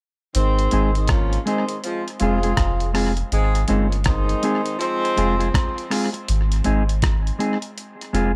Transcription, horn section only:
0.35 0.92 D#3 medium
0.35 0.92 G#3 medium
0.35 0.92 C4 loud
0.96 1.07 D#3 medium
0.96 1.07 G#3 medium
0.96 1.07 C4 medium
0.96 1.07 D#4 medium
1.10 1.39 F3 medium
1.10 1.39 A#3 medium
1.10 1.39 C#4 medium
1.10 1.39 F4 medium
1.46 1.76 D#3 medium
1.46 1.76 G#3 medium
1.46 1.76 C4 medium
1.46 1.76 D#4 medium
1.84 2.02 F3 medium
1.84 2.02 G#3 medium
1.84 2.02 C4 medium
1.84 2.02 F4 medium
2.20 2.91 G#3 medium
2.20 2.91 C4 medium
2.20 2.90 F4 medium
2.20 2.91 G#4 medium
3.31 3.61 G#3 loud
3.31 3.61 C4 loud
3.31 3.61 D#4 medium
3.31 3.61 G#4 loud
3.68 3.98 F3 medium
3.68 3.98 A#3 medium
3.68 3.98 C#4 medium
3.68 3.98 F4 medium
4.06 4.76 D#3 medium
4.06 4.76 G#3 loud
4.06 4.76 C4 medium
4.06 4.76 D#4 loud
4.79 5.86 F3 loud
4.79 5.86 G#3 loud
4.79 5.87 C4 loud

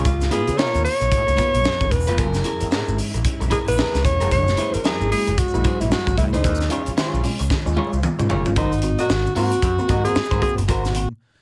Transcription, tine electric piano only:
4.32 4.49 F#3 medium
4.58 4.75 A#3 medium
4.58 4.76 E4 medium
4.85 5.02 F#3 medium
5.11 5.29 G#3 medium
5.11 5.27 A#3 medium
5.11 5.26 E4 medium
5.28 5.32 A#3 soft
5.28 5.32 E4 medium
5.54 5.67 G#3 medium
5.54 5.67 A#3 medium
5.54 5.67 E4 medium
5.65 5.82 F#3 medium
5.81 5.93 G#3 medium
5.81 5.90 A#3 medium
5.81 5.90 E4 medium
5.91 5.98 A#3 soft
5.91 5.98 E4 soft
6.07 6.20 F#3 medium
6.17 6.35 G#3 medium
6.17 6.35 A#3 medium
6.17 6.35 E4 medium
6.44 6.61 D#3 medium
6.71 6.88 C#4 medium
6.71 6.88 F4 medium
6.97 7.14 D#3 medium
7.24 7.41 G#3 medium
7.24 7.38 C#4 medium
7.24 7.38 F4 medium
7.39 7.44 C#4 soft
7.39 7.44 F4 medium
7.50 7.67 D#3 medium
7.66 7.79 G#3 medium
7.66 7.76 C#4 medium
7.66 7.76 F4 medium
7.77 7.83 C#4 soft
7.77 7.83 F4 soft
8.19 8.32 G#3 medium
8.19 8.32 C#4 medium
8.19 8.32 F4 medium
8.30 8.47 D#3 medium
8.46 8.58 G#3 medium
8.46 8.58 C#4 medium
8.46 8.59 F4 medium
8.56 8.74 G#2 medium
8.56 8.74 D#3 medium
8.83 9.00 C4 medium
8.83 9.00 F#4 medium
9.10 9.27 G#2 medium
9.10 9.27 D#3 medium
9.36 9.53 A#3 medium
9.36 9.51 C4 medium
9.36 9.51 F#4 medium
9.53 9.56 C4 soft
9.53 9.56 F#4 soft
9.79 9.91 A#3 medium
9.79 9.91 C4 medium
9.79 9.92 F#4 medium
9.90 10.07 G#2 medium
9.90 10.07 D#3 soft
10.05 10.18 A#3 medium
10.05 10.15 C4 medium
10.05 10.15 F#4 medium
10.32 10.44 G#2 medium
10.32 10.44 D#3 medium
10.42 10.59 A#3 medium
10.42 10.59 C4 medium
10.42 10.59 F#4 medium
10.69 10.86 G#2 medium
10.69 10.86 D#3 medium
10.95 11.09 C4 medium
10.95 11.09 F#4 medium

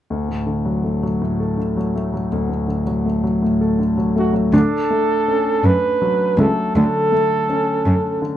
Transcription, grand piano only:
0.10 2.28 D2 soft
0.29 1.20 A2 soft
0.46 1.56 D3 soft
0.66 1.02 F#3 soft
0.84 1.94 A3 soft
1.03 1.75 F#3 soft
1.22 2.48 A2 soft
1.40 2.83 A4 soft
1.58 2.66 D3 soft
1.77 2.12 F#3 soft
1.96 3.04 A3 soft
2.14 2.85 F#3 soft
2.32 4.50 D2 soft
2.50 3.41 A2 soft
2.68 3.77 D3 soft
2.87 3.22 F#3 soft
3.05 4.14 A3 soft
3.24 3.96 F#3 soft
3.42 4.50 A2 soft
3.61 4.51 A4 soft
3.79 4.51 D3 soft
3.98 4.32 F#3 soft
4.16 4.52 A3 soft
4.33 4.52 F#3 soft
4.53 6.71 D4 medium
4.91 6.34 A3 soft
5.28 6.71 C#4 soft
6.02 7.45 F#3 soft
6.39 7.11 A3 soft
6.76 8.20 D3 medium
7.12 8.36 A3 soft
7.50 8.36 C#4 soft
8.22 8.36 D3 soft

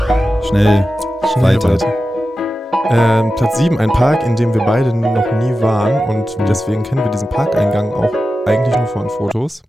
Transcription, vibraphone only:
0.06 0.61 B4 medium
0.65 1.19 D#5 medium
1.23 1.76 B4 medium
1.79 2.22 B4 medium
2.73 2.83 D#5 medium
2.85 2.95 B4 medium
2.97 3.39 C#5 medium
3.43 3.69 B4 medium
3.88 3.98 D#5 medium
3.99 4.09 A#4 medium
4.10 4.53 B4 medium
4.56 4.83 A#4 medium
5.03 5.13 A#4 medium
5.16 5.57 F#4 medium
5.60 5.81 G#4 medium
5.85 6.71 A#4 medium
7.33 7.43 B4 medium
7.45 7.55 G#4 medium
7.56 7.98 B4 medium
8.02 8.07 F#4 medium
8.14 8.45 F#4 medium
8.49 8.69 G#4 medium
8.72 9.24 B4 medium

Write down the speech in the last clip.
schnell Schnell Weiter. weiter. Ähm, Platz 7, ein Park, in dem wir beide noch nie waren und Ja. deswegen kennen wir diesen Parkeingang auch eigentlich nur von Fotos.